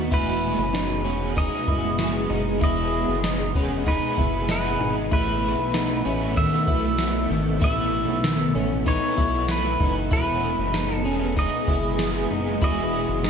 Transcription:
Already playing: analog synth bass D#2, overdriven electric guitar A3 B3 F#4, clean electric guitar D#4
0.11 analog synth bass E1, overdriven electric guitar E2 B2 G#3 B3 G#4, ambient pad B2 G#3 B3 G#4, clean electric guitar E4, pedal steel guitar B4, kick, crash, ride
0.43 ride
0.58 analog synth bass F#1
0.73 nylon-string guitar C#4, clean electric guitar D#4, snare, ride, tambourine
1.04 analog synth bass E1, overdriven electric guitar G#3 B3 G#4, clean electric guitar C#4, ride
1.09 overdriven electric guitar D#3
1.37 overdriven electric guitar G#3 B3 G#4, clean electric guitar D#4, pedal steel guitar D#5, kick, ride
1.68 analog synth bass F#1, clean electric guitar E4, kick, ride
1.98 overdriven electric guitar G#3 B3 G#4, nylon-string guitar F#4, snare, ride, tambourine
2.30 analog synth bass F#1, clean electric guitar D#4, ride
2.61 analog synth bass E1, overdriven electric guitar E2 B2 G#3 B3 G#4, clean electric guitar E4, pedal steel guitar D#5, kick, ride
2.93 ride
3.08 analog synth bass F#1
3.24 clean electric guitar D#4, snare, ride, tambourine
3.55 analog synth bass E1, overdriven electric guitar G#3 B3 G#4, clean electric guitar C#4, nylon-string guitar B4, kick, ride
3.59 overdriven electric guitar D#3
3.77 nylon-string guitar D#5
3.86 overdriven electric guitar G#3 B3 G#4, clean electric guitar D#4, pedal steel guitar B4, kick, ride
4.18 analog synth bass F#1, clean electric guitar E4, kick, ride
4.48 overdriven electric guitar G#3 B3, pedal steel guitar B4, nylon-string guitar D#5, snare, ride, tambourine
4.53 overdriven electric guitar G#4
4.80 analog synth bass G#1, clean electric guitar D#4, ride
5.11 analog synth bass A1, overdriven electric guitar A2 E3 A3 B3 E4, ambient pad B2 A3 A4, clean electric guitar E4, pedal steel guitar B4, kick, ride
5.43 ride
5.58 analog synth bass B1
5.74 clean electric guitar D#4, snare, ride, tambourine
6.05 analog synth bass A1, overdriven electric guitar A3 B3 E4, clean electric guitar C#4, ride
6.36 clean electric guitar D#3, overdriven electric guitar E3 A3 B3, pedal steel guitar E5, kick, ride
6.67 analog synth bass B1, clean electric guitar E4, kick, ride
6.97 overdriven electric guitar E3 A3 B3, snare, ride, tambourine
7.30 analog synth bass G#1, clean electric guitar D#3, ride
7.60 analog synth bass A1, overdriven electric guitar A2 E3 A3, clean electric guitar E4, pedal steel guitar E5, kick, ride
7.65 overdriven electric guitar B3
7.93 ride
8.08 analog synth bass B1
8.24 clean electric guitar D#3, snare, ride, tambourine
8.55 analog synth bass A1, clean electric guitar C#4, ride
8.86 overdriven electric guitar E3 A3 B3, clean electric guitar D#4, nylon-string guitar B4, pedal steel guitar C#5, kick, ride
8.90 overdriven electric guitar E4
9.17 analog synth bass B1, clean electric guitar E4, kick, ride
9.48 overdriven electric guitar E3 A3 B3, pedal steel guitar B4, snare, ride, tambourine
9.52 overdriven electric guitar E4
9.80 analog synth bass F#1, clean electric guitar D#4, kick, ride
10.11 analog synth bass E1, overdriven electric guitar E2 B2 G#3 B3 G#4, ambient pad B2 G#3 G#4, clean electric guitar E4, pedal steel guitar B4, kick, ride
10.43 ride
10.59 analog synth bass F#1
10.74 clean electric guitar D#4, snare, ride, tambourine
10.95 pedal steel guitar A4
11.04 analog synth bass E1, overdriven electric guitar B3 G#4, clean electric guitar C#4, nylon-string guitar G#4, ride
11.08 overdriven electric guitar D#3 G#3
11.25 nylon-string guitar B4
11.36 overdriven electric guitar G#3 B3 G#4, clean electric guitar D#4, pedal steel guitar D#5, kick, ride
11.68 analog synth bass F#1, clean electric guitar E4, kick, ride
11.98 overdriven electric guitar G#3 B3 G#4, snare, ride, tambourine
12.30 analog synth bass F#1, clean electric guitar D#4, ride
12.62 analog synth bass E1, overdriven electric guitar E2 B2 G#3 B3 G#4, clean electric guitar E4, nylon-string guitar F#4, pedal steel guitar D#5, kick, ride
12.83 nylon-string guitar B4
12.93 ride
13.09 analog synth bass F#1
13.24 clean electric guitar D#4, snare, ride, tambourine

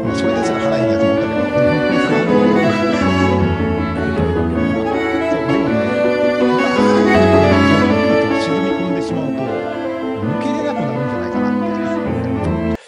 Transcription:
0.05 grand piano A2, cello C#4, viola F#4, violin C#5
0.24 grand piano A3 E4 C#5
0.33 cello G#4, violin G#5
0.42 grand piano A3 E4 C#5, viola E4, cello F#4, violin F#5
0.61 grand piano A3 E4 C#5
0.70 cello E4, violin E5
0.79 grand piano A3 E4 C#5, viola C#4
0.98 grand piano A3 E4 C#5, cello C#4, violin C#5
1.17 grand piano A2, viola D4, cello D4, violin D5
1.36 grand piano B3 D4 B4
1.54 grand piano B3 D4 B4, viola F#4
1.72 grand piano B3 D4 B4
1.91 grand piano B3 D4 B4, cello C#4, violin C#5
2.09 cello A3, grand piano B3 D4 B4, violin A4
2.27 grand piano G#2, cello B3, viola G#4, violin B4
2.45 grand piano B3 E4 B4
2.55 cello F#4, violin F#5
2.63 grand piano B3 E4 B4, viola E4, cello E4, violin E5
2.82 grand piano B3 E4 B4
2.92 cello D4, violin D5
3.00 grand piano F#2, cello C#4, violin C#5
3.20 grand piano A3 C#4 F#4
3.30 cello B3, violin B4
3.39 grand piano E2, cello A3, viola C#4, violin A4
3.59 grand piano A3 C#4 A4
3.78 grand piano A3 C#4 A4, viola E4
3.97 grand piano A3 C#4 A4, viola F#4
4.16 grand piano E2, viola G#4
4.35 grand piano B3 E4 G#4, viola B3
4.55 grand piano A2, cello C#4, violin C#5
4.75 grand piano C#4 E4 A4
4.84 cello G#4, violin G#5
4.93 grand piano C#4 E4 A4, viola E4, cello F#4, violin F#5
5.12 grand piano C#4 E4 A4
5.21 cello E4, violin E5
5.31 grand piano C#4 E4 A4
5.49 grand piano C#4 E4 A4, cello C#4, violin C#5
5.67 grand piano A2, cello D4, viola F#4, violin D5
5.86 grand piano B3 F#4 B4
6.04 grand piano B3 F#4 B4, viola D4
6.23 grand piano B3 F#4 B4
6.40 grand piano B3 F#4 B4, cello B3, viola F#4, violin B4
6.58 grand piano B3 F#4 B4, cello C#4, violin C#5
6.77 grand piano G#2, cello B3, viola G#4, violin B4
6.96 grand piano B3 E4 B4
7.05 cello F#4, violin F#5
7.14 grand piano F#2, cello E4, violin E5
7.33 grand piano C#4 F#4 A4
7.42 cello D4, violin D5
7.51 grand piano G#2, cello C#4, viola E4, violin C#5
7.70 grand piano D4 E4 B4
7.80 cello B3, violin B4
7.90 grand piano A2, cello D4, viola A4, violin D5
8.10 grand piano C#4 E4 A4
8.30 cello C#4, grand piano C#4 E4 A4, violin C#5
8.50 grand piano C#4 E4 A4
8.70 grand piano C#4 E4 A4
8.89 grand piano C#4 E4 A4
9.08 grand piano A2, viola A3, cello C4, violin E5
9.28 grand piano C4
9.38 cello G4
9.46 viola D4, cello F4, grand piano A4, violin C5
9.65 grand piano E5
9.75 cello E4
9.84 viola C4, grand piano C5
10.03 cello C4, grand piano A4
10.22 grand piano A2, viola B3, cello D4, violin B4
10.41 viola A3, grand piano B3
10.58 viola A3, violin A4, grand piano B4
10.76 grand piano F5
10.95 viola B3, grand piano B4, violin B4
11.14 grand piano F4
11.31 grand piano G#2, viola B3, cello B3
11.50 grand piano B3
11.61 cello F4
11.68 viola B3, cello E4, grand piano B4
11.86 grand piano E5
11.97 cello D4
12.05 grand piano F2, viola A3, cello C4, violin A4
12.24 grand piano C4 C5
12.36 cello D4
12.43 grand piano E2, viola A3, cello E4, violin C5
12.63 grand piano A3

